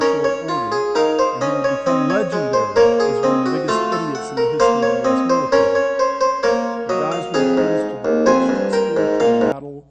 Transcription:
0.01 0.30 C#4 medium
0.01 0.24 A#4 medium
0.01 0.23 C#5 medium
0.24 0.54 C#5 medium
0.48 0.77 F4 medium
0.72 0.94 G#4 medium
0.95 1.24 D#4 medium
0.95 1.18 A#4 medium
0.95 1.24 F5 medium
1.19 1.47 C5 medium
1.41 1.70 C#4 medium
1.41 1.86 D#5 medium
1.64 1.87 C#5 medium
1.86 2.15 C4 medium
1.86 2.09 D#5 medium
2.10 2.38 C#5 medium
2.32 2.61 G#3 medium
2.53 2.77 C5 medium
2.76 3.06 A#3 medium
2.76 3.00 A#4 medium
2.76 3.06 C#5 medium
3.00 3.29 G#4 medium
3.23 3.52 C4 medium
3.23 3.52 D#5 medium
3.46 3.69 F#4 medium
3.68 4.58 A3 medium
3.68 3.91 F4 medium
3.68 3.97 F5 medium
3.92 4.21 A4 medium
4.15 4.44 F#5 medium
4.37 4.60 A#4 medium
4.60 4.89 A#3 medium
4.60 4.83 C5 medium
4.60 4.89 F5 medium
4.83 5.11 C#5 medium
5.04 5.34 C4 medium
5.04 5.34 D#5 medium
5.30 5.52 C5 medium
5.52 6.41 C#4 medium
5.52 5.75 A#4 medium
5.52 5.74 C#5 medium
5.75 6.04 C#5 medium
5.99 6.20 C5 medium
6.21 6.43 C5 medium
6.43 6.72 A#3 medium
6.43 7.32 A#4 medium
6.43 6.72 C#5 medium
6.89 7.18 F#3 medium
6.89 7.12 D#5 medium
7.12 7.33 F5 medium
7.34 7.57 F2 medium
7.34 8.23 G#4 medium
7.34 8.23 F5 medium
7.57 7.86 G#2 medium
8.05 8.26 D#2 medium
8.26 8.49 F2 medium
8.26 8.55 C5 medium
8.26 8.55 G#5 medium
8.49 8.78 G2 medium
8.73 9.52 A#4 medium
8.73 9.01 G5 medium
8.97 9.18 G#2 medium
9.20 9.41 A#2 medium
9.20 9.52 F5 medium
9.41 9.52 G#2 medium

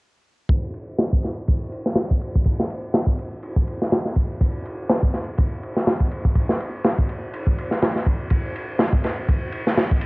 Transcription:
0.49 kick loud
0.49 ride medium
0.74 ride medium
0.98 snare loud
0.98 ride medium
1.13 kick medium
1.23 snare soft
1.23 ride medium
1.48 kick medium
1.48 ride medium
1.72 ride medium
1.86 snare soft
1.96 snare loud
1.96 ride medium
2.11 kick loud
2.21 ride medium
2.36 kick medium
2.44 kick loud
2.44 ride medium
2.60 snare soft
2.70 ride medium
2.94 snare loud
2.94 ride medium
3.07 kick loud
3.19 ride medium
3.43 ride medium
3.56 kick medium
3.67 ride medium
3.82 snare soft
3.92 snare loud
3.92 ride medium
4.05 snare soft
4.16 kick medium
4.16 ride medium
4.41 kick loud
4.41 ride medium
4.66 ride medium
4.89 snare loud
4.89 ride medium
5.03 kick loud
5.14 snare soft
5.14 ride medium
5.38 kick loud
5.38 ride medium
5.63 ride medium
5.77 snare soft
5.87 snare loud
5.87 ride medium
6.01 kick medium
6.11 ride medium
6.25 kick medium
6.35 kick medium
6.35 ride medium
6.49 snare medium
6.61 ride medium
6.84 snare loud
6.84 ride medium
6.99 kick loud
7.09 ride medium
7.34 ride medium
7.47 kick medium
7.58 ride medium
7.71 snare soft
7.82 snare loud
7.82 ride medium
7.96 snare soft
8.06 kick loud
8.06 ride medium
8.30 kick loud
8.30 ride medium
8.56 ride medium
8.79 snare loud
8.79 ride medium
8.93 kick loud
9.04 snare soft
9.04 ride medium
9.28 kick loud
9.28 ride medium
9.52 ride medium
9.67 snare medium
9.77 snare loud
9.77 ride medium
9.91 kick loud
10.01 ride medium

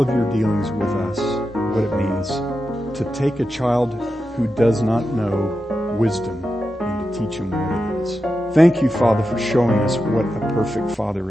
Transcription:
0.08 0.31 F#3 medium
0.08 0.31 A#3 medium
0.08 0.31 C#4 medium
0.08 0.79 C#5 medium
0.44 0.67 D#3 medium
0.44 0.62 G#3 medium
0.44 0.67 D#4 medium
0.63 0.81 A#3 medium
0.80 1.04 G#2 medium
0.80 1.04 C4 medium
0.80 1.04 F4 medium
0.80 1.53 C5 medium
1.17 1.41 A#2 medium
1.17 1.41 C#4 medium
1.17 1.41 G#4 medium
1.55 1.78 G#2 medium
1.55 2.28 D#4 medium
1.55 1.78 F#4 medium
1.55 1.73 A#4 medium
1.73 1.92 C5 medium
1.92 2.15 F#2 medium
1.92 2.15 A#4 medium
1.92 2.10 C#5 medium
2.10 2.29 D#5 medium
2.29 4.15 C#3 medium
2.29 2.48 C#4 medium
2.29 4.15 G#4 medium
2.29 4.15 F5 medium
2.49 2.67 C4 medium
2.68 2.87 A#3 medium
2.87 3.05 C4 medium
3.06 3.29 C#4 medium
3.43 3.66 D#4 medium
3.81 3.99 F4 medium
4.00 4.19 D#4 medium
4.19 4.38 C#4 medium
4.38 4.57 C4 medium
4.57 4.80 C#3 medium
4.57 4.75 G#4 medium
4.57 5.30 D#5 medium
4.75 4.94 F#4 medium
4.94 5.17 D#3 medium
4.94 5.13 F4 medium
5.13 5.31 F#4 medium
5.31 5.55 F3 medium
5.31 6.03 G#4 medium
5.31 5.50 C#5 medium
5.51 5.68 C5 medium
5.70 5.92 G#3 medium
5.70 5.87 C#5 medium
5.88 6.05 D#5 medium
6.06 6.28 F#3 medium
6.06 6.28 A#4 medium
6.06 6.28 F5 medium
6.43 6.66 A#3 medium
6.43 6.66 F#4 medium
6.43 6.61 D#5 medium
6.61 6.79 C#5 medium
6.80 6.97 G#3 medium
6.80 7.50 G#4 medium
6.80 7.50 D#5 medium
6.99 7.16 F#3 medium
7.17 7.39 F3 medium
7.52 7.69 D#3 medium
7.52 7.74 A#4 medium
7.52 8.22 F#5 medium
7.70 7.88 G#3 medium
7.88 8.10 F#3 medium
7.88 8.10 C5 medium
8.23 8.93 F3 medium
8.23 8.75 C#5 medium
8.23 8.46 F5 medium
8.59 8.77 D#5 medium
8.77 8.95 C#5 medium
8.94 9.17 G#2 loud
8.94 9.65 G#3 medium
8.94 9.66 C5 medium
8.94 9.12 D#5 medium
9.13 9.31 F5 medium
9.31 9.54 A#2 medium
9.31 9.49 D#5 medium
9.50 9.68 C#5 medium
9.68 9.91 C3 loud
9.68 9.86 G3 medium
9.68 10.40 G4 medium
9.68 10.40 D#5 medium
9.87 10.04 F3 medium
10.05 10.28 D#3 medium
10.05 10.23 G3 medium
10.23 10.41 G#3 medium
10.42 10.65 C#3 medium
10.42 10.65 A#3 medium
10.42 10.94 F4 medium
10.42 10.94 F5 medium
10.78 10.94 F3 medium
10.78 10.94 G#3 medium

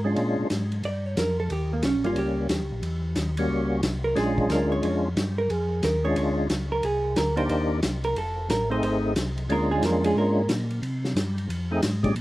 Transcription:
0.00 0.16 G#2 medium
0.04 0.48 G#3 medium
0.04 0.48 C#4 medium
0.04 0.48 D4 medium
0.04 0.49 F4 medium
0.16 0.37 A#2 medium
0.16 ride medium
0.39 0.45 A#2 soft
0.50 0.83 G#2 medium
0.50 snare medium
0.50 hi-hat pedal soft
0.50 ride medium
0.72 ride soft
0.83 1.16 G2 medium
0.83 1.06 D5 medium
0.83 ride soft
1.06 1.17 C#5 medium
1.17 1.49 F2 medium
1.17 1.39 A#4 medium
1.17 snare medium
1.17 hi-hat pedal medium
1.17 ride medium
1.40 1.51 A4 medium
1.50 1.82 D#2 medium
1.50 1.72 G4 medium
1.50 ride medium
1.73 1.84 A#3 medium
1.82 1.94 C2 medium
1.82 2.05 C#4 medium
1.82 snare medium
1.82 hi-hat pedal soft
1.82 ride medium
1.94 2.05 A#1 soft
2.04 2.16 G1 medium
2.04 2.47 G3 medium
2.04 2.48 A#3 medium
2.04 2.48 C#4 medium
2.04 2.17 F4 medium
2.04 ride soft
2.15 2.48 C#2 medium
2.15 3.13 G4 medium
2.15 ride medium
2.49 2.60 D#2 medium
2.49 snare medium
2.49 hi-hat pedal medium
2.49 ride medium
2.60 2.72 C#2 soft
2.72 2.83 A#1 medium
2.82 3.15 E2 medium
2.82 ride medium
3.15 3.49 D#2 medium
3.15 snare medium
3.15 hi-hat pedal medium
3.15 ride medium
3.37 3.81 G3 medium
3.37 3.81 A#3 medium
3.37 3.81 C#4 medium
3.37 3.82 F#4 medium
3.37 ride medium
3.49 3.82 C#2 medium
3.83 4.15 C2 medium
3.83 snare medium
3.83 hi-hat pedal medium
3.83 ride medium
4.04 4.16 A#4 medium
4.16 4.49 A#1 medium
4.16 5.09 G#3 medium
4.16 5.09 C#4 medium
4.16 5.09 D4 medium
4.16 5.10 F4 medium
4.16 4.48 G#4 medium
4.16 snare soft
4.16 ride medium
4.38 kick soft
4.50 4.82 D2 medium
4.50 4.72 A#4 medium
4.50 snare medium
4.50 hi-hat pedal soft
4.50 ride medium
4.72 4.83 C#5 medium
4.83 5.15 F2 medium
4.83 5.05 C#5 medium
4.83 ride medium
5.16 5.49 G2 medium
5.16 snare medium
5.16 hi-hat pedal medium
5.16 ride medium
5.38 5.50 A#4 medium
5.49 5.82 F2 medium
5.49 5.83 G#4 medium
5.49 ride medium
5.83 6.15 D#2 medium
5.83 6.05 A#4 medium
5.83 snare medium
5.83 hi-hat pedal medium
5.83 ride medium
6.04 6.47 G#3 medium
6.04 6.48 C#4 medium
6.04 6.48 D4 medium
6.04 6.48 F4 medium
6.04 6.16 C#5 medium
6.16 6.49 D2 medium
6.16 6.38 C#5 medium
6.16 ride medium
6.50 6.82 C#2 medium
6.50 snare medium
6.50 hi-hat pedal medium
6.50 ride medium
6.72 6.83 A#4 medium
6.83 7.16 C2 medium
6.83 7.15 G#4 medium
6.83 ride medium
7.16 7.49 D2 medium
7.16 7.37 A#4 medium
7.16 snare medium
7.16 hi-hat pedal medium
7.16 ride medium
7.36 7.80 A#3 medium
7.36 7.80 D4 medium
7.36 7.80 D#4 medium
7.36 7.81 G4 medium
7.36 7.49 C5 medium
7.36 ride soft
7.49 7.82 D#2 medium
7.49 7.71 C5 medium
7.49 ride medium
7.83 8.15 C2 medium
7.83 snare medium
7.83 hi-hat pedal medium
7.83 ride medium
8.04 8.16 A#4 medium
8.04 ride soft
8.16 8.49 F1 medium
8.16 8.48 A4 medium
8.16 ride medium
8.49 8.81 A1 medium
8.49 8.71 A#4 medium
8.49 snare medium
8.49 hi-hat pedal medium
8.49 ride medium
8.70 9.13 A3 medium
8.70 9.14 C4 medium
8.70 9.14 D#4 medium
8.70 9.14 G#4 medium
8.70 8.83 C5 medium
8.83 9.15 G#1 medium
8.83 8.97 C5 medium
8.83 ride soft
9.16 9.48 C2 medium
9.16 snare medium
9.16 hi-hat pedal medium
9.16 ride medium
9.38 ride soft
9.49 9.81 D2 medium
9.49 10.42 G#3 medium
9.49 9.71 A#3 medium
9.49 10.42 C#4 medium
9.49 10.42 D4 medium
9.49 10.42 F4 medium
9.49 9.71 A#4 medium
9.49 ride soft
9.71 9.83 G#3 medium
9.71 9.83 G#4 medium
9.82 10.14 F2 medium
9.82 10.05 A#3 medium
9.82 10.04 A#4 medium
9.82 snare medium
9.82 hi-hat pedal soft
9.82 ride medium
10.04 10.16 G#3 medium
10.04 10.16 G#4 medium
10.04 ride medium
10.15 10.48 G#2 medium
10.15 10.48 A#3 medium
10.15 10.48 A#4 medium
10.49 10.81 A#2 medium
10.49 snare medium
10.49 hi-hat pedal medium
10.49 ride medium
10.70 ride soft
10.82 11.14 C3 medium
10.82 ride medium
11.04 snare soft
11.15 11.48 G2 medium
11.15 snare medium
11.15 hi-hat pedal medium
11.15 ride medium
11.38 ride soft
11.49 11.81 F2 medium
11.49 ride medium
11.71 11.81 A3 medium
11.71 11.82 C4 medium
11.71 11.82 D#4 medium
11.71 11.82 G#4 medium
11.82 12.15 G#2 medium
11.82 snare medium
11.82 hi-hat pedal medium
11.82 ride medium
12.03 12.14 A#2 medium
12.03 12.14 G#3 medium
12.03 12.14 C#4 medium
12.03 12.15 D4 medium
12.03 12.15 G4 medium
12.03 kick soft
12.03 ride soft
12.15 12.21 A#2 medium
12.15 ride medium

